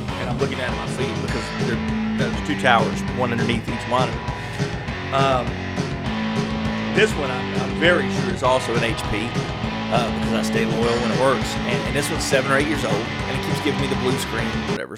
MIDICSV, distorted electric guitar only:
0, 0, Header, 1, 2, 480
1, 0, Start_track
1, 0, Key_signature, 3, "major"
1, 0, Tempo, 298063
1, 135, Time_signature, 4, 2, 24, 8
1, 23779, End_track
2, 0, Start_track
2, 0, Title_t, "Distorted electric guitar"
2, 0, Program_c, 0, 30
2, 138, Note_on_c, 0, 54, 82
2, 145, Note_on_c, 0, 57, 93
2, 153, Note_on_c, 0, 61, 93
2, 355, Note_off_c, 0, 54, 0
2, 361, Note_off_c, 0, 57, 0
2, 372, Note_off_c, 0, 61, 0
2, 374, Note_on_c, 0, 54, 65
2, 380, Note_on_c, 0, 57, 67
2, 594, Note_off_c, 0, 54, 0
2, 597, Note_off_c, 0, 57, 0
2, 627, Note_on_c, 0, 54, 68
2, 632, Note_on_c, 0, 57, 76
2, 835, Note_off_c, 0, 54, 0
2, 839, Note_off_c, 0, 57, 0
2, 854, Note_on_c, 0, 54, 88
2, 858, Note_on_c, 0, 57, 93
2, 863, Note_on_c, 0, 61, 99
2, 1080, Note_off_c, 0, 57, 0
2, 1083, Note_on_c, 0, 45, 87
2, 1085, Note_off_c, 0, 54, 0
2, 1090, Note_off_c, 0, 61, 0
2, 1093, Note_on_c, 0, 52, 79
2, 1099, Note_on_c, 0, 57, 91
2, 1320, Note_off_c, 0, 45, 0
2, 1326, Note_off_c, 0, 52, 0
2, 1328, Note_off_c, 0, 57, 0
2, 1359, Note_on_c, 0, 45, 64
2, 1362, Note_on_c, 0, 52, 68
2, 1569, Note_off_c, 0, 45, 0
2, 1571, Note_off_c, 0, 52, 0
2, 1589, Note_on_c, 0, 45, 87
2, 1601, Note_on_c, 0, 52, 88
2, 1609, Note_on_c, 0, 57, 89
2, 1815, Note_off_c, 0, 45, 0
2, 1821, Note_off_c, 0, 52, 0
2, 1825, Note_off_c, 0, 57, 0
2, 1850, Note_on_c, 0, 45, 63
2, 1851, Note_on_c, 0, 52, 73
2, 2056, Note_off_c, 0, 45, 0
2, 2057, Note_off_c, 0, 52, 0
2, 9736, Note_on_c, 0, 45, 95
2, 9754, Note_on_c, 0, 52, 92
2, 9766, Note_on_c, 0, 57, 97
2, 9766, Note_on_c, 0, 61, 105
2, 9785, Note_on_c, 0, 64, 96
2, 11414, Note_off_c, 0, 45, 0
2, 11423, Note_off_c, 0, 52, 0
2, 11426, Note_on_c, 0, 43, 91
2, 11429, Note_off_c, 0, 57, 0
2, 11429, Note_off_c, 0, 61, 0
2, 11431, Note_on_c, 0, 50, 92
2, 11438, Note_off_c, 0, 64, 0
2, 11450, Note_on_c, 0, 55, 105
2, 11459, Note_on_c, 0, 59, 116
2, 11465, Note_on_c, 0, 62, 112
2, 13337, Note_off_c, 0, 43, 0
2, 13339, Note_off_c, 0, 50, 0
2, 13349, Note_off_c, 0, 55, 0
2, 13353, Note_off_c, 0, 59, 0
2, 13356, Note_off_c, 0, 62, 0
2, 13591, Note_on_c, 0, 44, 99
2, 13604, Note_on_c, 0, 52, 92
2, 13610, Note_on_c, 0, 56, 99
2, 13629, Note_on_c, 0, 59, 111
2, 13630, Note_on_c, 0, 64, 114
2, 15496, Note_off_c, 0, 44, 0
2, 15506, Note_off_c, 0, 56, 0
2, 15511, Note_off_c, 0, 52, 0
2, 15512, Note_on_c, 0, 45, 92
2, 15515, Note_off_c, 0, 59, 0
2, 15517, Note_on_c, 0, 52, 92
2, 15525, Note_on_c, 0, 57, 107
2, 15536, Note_on_c, 0, 61, 104
2, 15544, Note_off_c, 0, 64, 0
2, 15550, Note_on_c, 0, 64, 108
2, 17405, Note_off_c, 0, 45, 0
2, 17413, Note_off_c, 0, 52, 0
2, 17413, Note_off_c, 0, 57, 0
2, 17425, Note_on_c, 0, 45, 107
2, 17426, Note_off_c, 0, 61, 0
2, 17432, Note_on_c, 0, 52, 102
2, 17432, Note_on_c, 0, 57, 100
2, 17433, Note_off_c, 0, 64, 0
2, 17444, Note_on_c, 0, 61, 98
2, 17452, Note_on_c, 0, 64, 113
2, 17897, Note_off_c, 0, 52, 0
2, 17910, Note_off_c, 0, 45, 0
2, 17911, Note_off_c, 0, 61, 0
2, 17916, Note_off_c, 0, 64, 0
2, 17916, Note_on_c, 0, 45, 84
2, 17917, Note_on_c, 0, 52, 88
2, 17920, Note_off_c, 0, 57, 0
2, 17927, Note_on_c, 0, 57, 94
2, 17931, Note_on_c, 0, 61, 99
2, 17936, Note_on_c, 0, 64, 94
2, 18114, Note_off_c, 0, 64, 0
2, 18125, Note_off_c, 0, 61, 0
2, 18133, Note_off_c, 0, 57, 0
2, 18134, Note_on_c, 0, 64, 93
2, 18137, Note_off_c, 0, 45, 0
2, 18140, Note_off_c, 0, 52, 0
2, 18144, Note_on_c, 0, 61, 88
2, 18152, Note_on_c, 0, 57, 94
2, 18157, Note_on_c, 0, 45, 86
2, 18159, Note_on_c, 0, 52, 84
2, 18353, Note_off_c, 0, 52, 0
2, 18354, Note_off_c, 0, 45, 0
2, 18360, Note_off_c, 0, 57, 0
2, 18370, Note_off_c, 0, 61, 0
2, 18371, Note_off_c, 0, 64, 0
2, 18372, Note_on_c, 0, 52, 93
2, 18373, Note_on_c, 0, 45, 97
2, 18379, Note_on_c, 0, 57, 98
2, 18389, Note_on_c, 0, 61, 107
2, 18390, Note_on_c, 0, 64, 120
2, 18818, Note_off_c, 0, 45, 0
2, 18828, Note_off_c, 0, 52, 0
2, 18837, Note_off_c, 0, 57, 0
2, 18837, Note_on_c, 0, 45, 80
2, 18842, Note_off_c, 0, 61, 0
2, 18845, Note_off_c, 0, 64, 0
2, 18848, Note_on_c, 0, 52, 90
2, 18856, Note_on_c, 0, 57, 86
2, 18861, Note_on_c, 0, 61, 90
2, 18864, Note_on_c, 0, 64, 102
2, 19051, Note_off_c, 0, 45, 0
2, 19060, Note_off_c, 0, 57, 0
2, 19067, Note_off_c, 0, 52, 0
2, 19070, Note_on_c, 0, 45, 112
2, 19073, Note_on_c, 0, 50, 94
2, 19079, Note_on_c, 0, 57, 98
2, 19082, Note_off_c, 0, 61, 0
2, 19082, Note_off_c, 0, 64, 0
2, 19088, Note_on_c, 0, 66, 121
2, 19089, Note_on_c, 0, 62, 112
2, 19283, Note_off_c, 0, 66, 0
2, 19296, Note_off_c, 0, 57, 0
2, 19300, Note_off_c, 0, 50, 0
2, 19303, Note_off_c, 0, 62, 0
2, 19303, Note_on_c, 0, 66, 114
2, 19310, Note_on_c, 0, 62, 104
2, 19313, Note_off_c, 0, 45, 0
2, 19315, Note_on_c, 0, 57, 102
2, 19319, Note_on_c, 0, 50, 98
2, 19333, Note_on_c, 0, 45, 87
2, 19774, Note_off_c, 0, 66, 0
2, 19793, Note_on_c, 0, 66, 92
2, 19799, Note_off_c, 0, 57, 0
2, 19805, Note_off_c, 0, 50, 0
2, 19805, Note_off_c, 0, 62, 0
2, 19806, Note_off_c, 0, 45, 0
2, 19811, Note_on_c, 0, 62, 96
2, 19818, Note_on_c, 0, 57, 88
2, 19824, Note_on_c, 0, 50, 90
2, 19825, Note_on_c, 0, 45, 81
2, 20036, Note_off_c, 0, 50, 0
2, 20038, Note_off_c, 0, 45, 0
2, 20045, Note_off_c, 0, 57, 0
2, 20053, Note_off_c, 0, 66, 0
2, 20056, Note_on_c, 0, 50, 88
2, 20057, Note_on_c, 0, 45, 90
2, 20064, Note_on_c, 0, 57, 101
2, 20071, Note_off_c, 0, 62, 0
2, 20073, Note_on_c, 0, 66, 96
2, 20077, Note_on_c, 0, 62, 98
2, 20272, Note_off_c, 0, 66, 0
2, 20290, Note_off_c, 0, 57, 0
2, 20292, Note_on_c, 0, 66, 113
2, 20293, Note_off_c, 0, 62, 0
2, 20295, Note_off_c, 0, 50, 0
2, 20298, Note_off_c, 0, 45, 0
2, 20299, Note_on_c, 0, 62, 108
2, 20309, Note_on_c, 0, 57, 92
2, 20314, Note_on_c, 0, 50, 91
2, 20318, Note_on_c, 0, 45, 86
2, 20747, Note_off_c, 0, 66, 0
2, 20767, Note_on_c, 0, 66, 88
2, 20770, Note_off_c, 0, 57, 0
2, 20773, Note_off_c, 0, 62, 0
2, 20778, Note_off_c, 0, 50, 0
2, 20779, Note_on_c, 0, 62, 90
2, 20783, Note_off_c, 0, 45, 0
2, 20789, Note_on_c, 0, 57, 85
2, 20798, Note_on_c, 0, 50, 82
2, 20802, Note_on_c, 0, 45, 72
2, 20995, Note_off_c, 0, 45, 0
2, 20997, Note_off_c, 0, 50, 0
2, 21006, Note_off_c, 0, 57, 0
2, 21014, Note_on_c, 0, 45, 99
2, 21015, Note_off_c, 0, 66, 0
2, 21016, Note_on_c, 0, 50, 95
2, 21025, Note_off_c, 0, 62, 0
2, 21025, Note_on_c, 0, 57, 95
2, 21031, Note_on_c, 0, 62, 95
2, 21034, Note_on_c, 0, 66, 105
2, 21242, Note_off_c, 0, 45, 0
2, 21243, Note_off_c, 0, 50, 0
2, 21248, Note_off_c, 0, 57, 0
2, 21252, Note_off_c, 0, 66, 0
2, 21255, Note_on_c, 0, 43, 110
2, 21261, Note_off_c, 0, 62, 0
2, 21262, Note_on_c, 0, 50, 104
2, 21267, Note_on_c, 0, 59, 121
2, 21268, Note_on_c, 0, 55, 94
2, 21279, Note_on_c, 0, 62, 109
2, 21719, Note_off_c, 0, 50, 0
2, 21722, Note_off_c, 0, 43, 0
2, 21724, Note_off_c, 0, 55, 0
2, 21739, Note_on_c, 0, 50, 86
2, 21741, Note_off_c, 0, 59, 0
2, 21741, Note_on_c, 0, 43, 90
2, 21743, Note_on_c, 0, 55, 90
2, 21754, Note_off_c, 0, 62, 0
2, 21760, Note_on_c, 0, 59, 99
2, 21760, Note_on_c, 0, 62, 104
2, 21940, Note_off_c, 0, 62, 0
2, 21950, Note_off_c, 0, 59, 0
2, 21956, Note_off_c, 0, 55, 0
2, 21960, Note_on_c, 0, 62, 101
2, 21963, Note_off_c, 0, 50, 0
2, 21969, Note_off_c, 0, 43, 0
2, 21969, Note_on_c, 0, 59, 96
2, 21976, Note_on_c, 0, 55, 99
2, 21983, Note_on_c, 0, 50, 90
2, 21989, Note_on_c, 0, 43, 84
2, 22181, Note_off_c, 0, 43, 0
2, 22192, Note_off_c, 0, 50, 0
2, 22200, Note_on_c, 0, 43, 95
2, 22203, Note_off_c, 0, 55, 0
2, 22210, Note_off_c, 0, 59, 0
2, 22212, Note_off_c, 0, 62, 0
2, 22212, Note_on_c, 0, 50, 107
2, 22222, Note_on_c, 0, 55, 108
2, 22230, Note_on_c, 0, 59, 107
2, 22232, Note_on_c, 0, 62, 101
2, 22667, Note_off_c, 0, 43, 0
2, 22672, Note_off_c, 0, 50, 0
2, 22681, Note_off_c, 0, 55, 0
2, 22686, Note_off_c, 0, 59, 0
2, 22686, Note_on_c, 0, 43, 88
2, 22687, Note_off_c, 0, 62, 0
2, 22691, Note_on_c, 0, 50, 96
2, 22701, Note_on_c, 0, 55, 88
2, 22706, Note_on_c, 0, 59, 85
2, 22706, Note_on_c, 0, 62, 90
2, 22904, Note_off_c, 0, 62, 0
2, 22915, Note_off_c, 0, 59, 0
2, 22921, Note_off_c, 0, 55, 0
2, 22924, Note_on_c, 0, 62, 103
2, 22929, Note_off_c, 0, 43, 0
2, 22931, Note_off_c, 0, 50, 0
2, 22934, Note_on_c, 0, 59, 91
2, 22941, Note_on_c, 0, 55, 94
2, 22948, Note_on_c, 0, 43, 88
2, 22950, Note_on_c, 0, 50, 78
2, 23143, Note_off_c, 0, 50, 0
2, 23156, Note_off_c, 0, 62, 0
2, 23158, Note_off_c, 0, 55, 0
2, 23162, Note_off_c, 0, 59, 0
2, 23162, Note_on_c, 0, 50, 106
2, 23165, Note_on_c, 0, 54, 103
2, 23169, Note_off_c, 0, 43, 0
2, 23174, Note_on_c, 0, 62, 113
2, 23177, Note_on_c, 0, 57, 109
2, 23620, Note_off_c, 0, 54, 0
2, 23625, Note_off_c, 0, 50, 0
2, 23634, Note_off_c, 0, 57, 0
2, 23640, Note_off_c, 0, 62, 0
2, 23640, Note_on_c, 0, 54, 87
2, 23645, Note_on_c, 0, 50, 87
2, 23654, Note_on_c, 0, 57, 96
2, 23660, Note_on_c, 0, 62, 86
2, 23779, Note_off_c, 0, 50, 0
2, 23779, Note_off_c, 0, 54, 0
2, 23779, Note_off_c, 0, 57, 0
2, 23779, Note_off_c, 0, 62, 0
2, 23779, End_track
0, 0, End_of_file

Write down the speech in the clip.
and I'm looking at my feet because there there's two towers, one underneath each monitor. Um, this one I'm I'm very sure is also an HP uh, because I stay loyal when it works, and and this one's seven or eight years old, and it keeps giving me the blue screen and whatever.